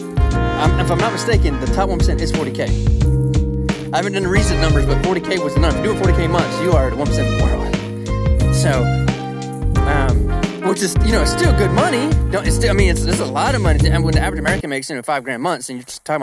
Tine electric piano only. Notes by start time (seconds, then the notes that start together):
Already playing: F3 C4 D#4 G4 G#4
0.30 A#2 G#3 C4
0.34 D4 A#4
0.41 D#4
1.64 G#2 G#3 A#3
1.69 F4 A#4
1.73 C4
2.99 C3 G3 D4
3.03 D#4 A#4
4.33 F3 C4 D#4
4.37 G4 G#4
5.69 A#2 G#3 C4
5.74 D4 A#4
5.80 D#4
7.03 G#2 G#3 A#3
7.08 F4 A#4
7.13 C4
8.38 C3 G3 C4
8.43 D#4 A#4
9.73 F3 C4 D#4
9.77 G4 G#4
11.09 A#2 G#3 C4
11.13 D4 A#4
11.20 D#4
12.43 G#2 G#3 A#3
12.47 F4 A#4
12.52 C4
13.77 C3 G3 D4
13.82 D#4 A#4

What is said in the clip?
I'm, if I'm not mistaken, the top 1% is 40K. I haven't done recent numbers, but 40K was the number. If you're doing 40K months, you are the 1% of the world. So, um, which is, you know, it's still good money. Don't, it's still, I mean, it's, it's a lot of money. And when the average American makes, you know, five grand months, and you're just talking